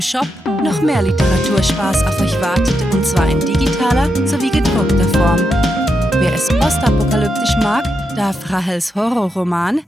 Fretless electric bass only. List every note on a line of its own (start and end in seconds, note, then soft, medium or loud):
1.20 1.39 F1 medium
1.57 1.66 F1 medium
1.94 2.13 G1 medium
2.18 2.37 G#1 medium
2.68 2.87 C2 medium
2.92 3.11 D2 medium
3.17 3.36 D#2 loud
3.55 3.63 D#2 medium
3.91 4.10 F2 medium
4.15 4.34 G2 medium
4.64 4.83 D#2 medium
4.90 5.09 G1 medium
5.14 5.33 G#1 loud
5.52 5.60 G#1 medium
5.88 6.07 A#1 medium
6.12 6.31 C2 medium
6.62 6.81 D#2 medium
6.86 7.24 C#2 medium
7.49 7.58 C#2 medium
7.85 8.04 C#2 medium
8.09 8.20 C#3 medium
8.34 8.44 C#3 medium
8.47 8.56 C#2 medium
8.72 8.81 C#3 medium
8.97 9.04 C2 medium